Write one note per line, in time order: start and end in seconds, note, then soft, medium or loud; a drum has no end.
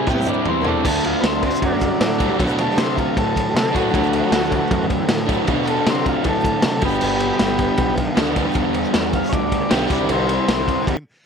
0.07 0.34 A2 medium
0.07 0.26 C3 loud
0.07 0.27 G3 loud
0.07 0.28 C4 medium
0.07 0.28 E4 loud
0.07 0.28 G4 medium
0.07 kick loud
0.07 mid tom medium
0.27 0.44 C3 medium
0.27 0.45 G3 loud
0.27 0.46 C4 loud
0.27 0.47 D4 medium
0.27 0.47 E4 medium
0.27 mid tom medium
0.45 0.73 E2 medium
0.45 0.63 C3 loud
0.45 0.64 G3 loud
0.45 0.65 C4 loud
0.45 0.66 C4 loud
0.45 0.65 E4 loud
0.45 floor tom loud
0.64 0.82 C3 medium
0.64 0.84 G3 medium
0.64 0.84 A3 medium
0.64 0.84 C4 medium
0.64 0.86 D4 loud
0.64 0.84 E4 loud
0.64 floor tom loud
0.82 1.13 D2 loud
0.82 2.23 D3 medium
0.82 2.21 F#3 medium
0.82 2.20 A3 medium
0.82 1.04 A4 medium
0.82 kick loud
0.82 crash loud
0.87 2.18 D4 loud
1.04 1.24 F4 medium
1.04 ride medium
1.21 1.52 D2 loud
1.21 1.23 B3 medium
1.21 snare loud
1.21 ride loud
1.25 1.43 C4 loud
1.42 1.44 B3 medium
1.42 kick medium
1.42 ride medium
1.46 1.63 C4 loud
1.62 1.90 F#2 loud
1.62 2.37 F#3 medium
1.62 2.39 D4 medium
1.62 kick loud
1.62 ride loud
1.81 kick medium
1.81 ride medium
2.00 2.28 A2 medium
2.00 snare loud
2.00 ride loud
2.18 2.39 F#3 medium
2.18 2.41 A3 medium
2.18 2.43 D4 medium
2.18 kick loud
2.18 ride medium
2.23 2.38 D3 medium
2.38 2.67 B2 loud
2.38 3.77 D3 medium
2.38 3.75 F#3 medium
2.38 3.73 A3 medium
2.38 kick loud
2.38 ride loud
2.43 3.72 D4 loud
2.58 2.78 A4 loud
2.58 ride medium
2.77 3.05 C3 loud
2.77 2.97 C5 medium
2.77 snare loud
2.77 ride loud
2.95 2.97 E4 medium
2.95 kick medium
2.95 ride medium
3.00 3.17 F4 medium
3.17 3.45 A2 loud
3.17 3.55 A4 medium
3.17 kick loud
3.17 ride loud
3.36 kick medium
3.36 ride medium
3.54 3.68 C3 medium
3.54 3.75 A4 loud
3.54 snare loud
3.54 ride loud
3.72 3.88 A2 loud
3.72 3.93 F#3 medium
3.72 3.95 A3 medium
3.72 4.86 A3 medium
3.72 3.97 D4 loud
3.72 4.87 F#4 medium
3.72 kick medium
3.72 ride medium
3.77 3.91 D3 medium
3.92 4.22 D2 loud
3.92 5.26 D3 medium
3.92 5.27 F#3 loud
3.92 5.28 A3 loud
3.92 kick loud
3.92 ride loud
3.97 5.26 D4 medium
4.13 ride medium
4.31 4.59 D2 loud
4.31 snare loud
4.31 ride loud
4.52 kick medium
4.52 ride medium
4.71 4.99 F#2 loud
4.71 kick loud
4.71 ride loud
4.90 kick medium
4.90 ride medium
5.09 5.37 A2 medium
5.09 snare loud
5.09 ride loud
5.26 5.46 F#3 medium
5.26 5.46 A3 medium
5.26 5.50 D4 medium
5.26 kick medium
5.26 ride medium
5.32 5.44 D3 medium
5.45 5.76 B2 loud
5.45 6.80 D3 loud
5.45 6.81 F#3 medium
5.45 6.82 A3 loud
5.45 kick loud
5.45 ride loud
5.51 6.86 D4 medium
5.67 5.87 A4 medium
5.67 ride medium
5.86 6.14 C3 loud
5.86 6.06 C5 medium
5.86 snare loud
5.86 ride loud
6.04 6.06 E4 medium
6.04 kick medium
6.04 ride medium
6.09 6.26 F4 medium
6.24 6.53 A2 loud
6.24 kick loud
6.24 ride loud
6.29 6.64 A4 loud
6.44 kick medium
6.44 ride medium
6.62 6.77 C3 medium
6.62 snare loud
6.62 ride loud
6.67 6.83 A4 medium
6.81 6.96 G1 medium
6.81 8.14 G2 loud
6.81 8.15 D3 loud
6.81 8.18 G3 loud
6.81 7.95 B3 medium
6.81 kick loud
6.81 ride medium
6.85 8.17 B3 loud
6.85 8.18 D4 loud
6.85 7.96 G4 loud
7.01 7.30 G1 loud
7.01 crash loud
7.20 ride medium
7.39 7.68 G1 loud
7.39 snare loud
7.39 ride loud
7.59 kick medium
7.59 ride medium
7.77 8.06 B1 loud
7.77 kick loud
7.77 ride loud
7.97 kick medium
7.97 ride medium
8.15 8.45 D2 medium
8.15 8.33 G2 medium
8.15 8.35 D3 medium
8.15 8.37 G3 medium
8.15 8.36 B3 medium
8.15 snare loud
8.15 ride loud
8.20 8.36 D4 medium
8.35 9.67 G2 medium
8.35 9.68 D3 loud
8.35 9.69 G3 loud
8.35 9.71 B3 loud
8.35 kick loud
8.35 ride medium
8.40 9.72 D4 loud
8.55 8.83 E2 loud
8.55 kick loud
8.55 ride loud
8.74 ride medium
8.94 9.22 E2 loud
8.94 snare loud
8.94 ride loud
9.13 9.33 F5 loud
9.13 kick medium
9.13 ride medium
9.29 9.61 D2 loud
9.29 9.32 C#5 medium
9.29 kick loud
9.29 ride loud
9.34 9.71 D5 loud
9.52 kick medium
9.52 ride medium
9.68 9.85 B1 loud
9.68 9.88 G2 medium
9.68 9.88 D3 medium
9.68 9.89 G3 medium
9.68 9.89 B3 medium
9.68 9.90 G4 loud
9.68 snare loud
9.68 ride loud
9.74 9.90 D4 loud
9.88 10.04 C2 medium
9.88 10.97 C3 loud
9.88 10.97 G3 loud
9.88 10.97 C4 medium
9.88 kick loud
9.88 ride medium
9.92 10.10 D4 medium
9.92 10.97 E4 loud
10.09 10.37 C2 loud
10.09 10.85 C4 medium
10.09 ride loud
10.29 ride medium
10.48 10.76 C2 medium
10.48 snare loud
10.48 ride loud
10.68 kick medium
10.68 ride medium
10.87 10.97 E2 loud
10.87 kick loud
10.87 ride loud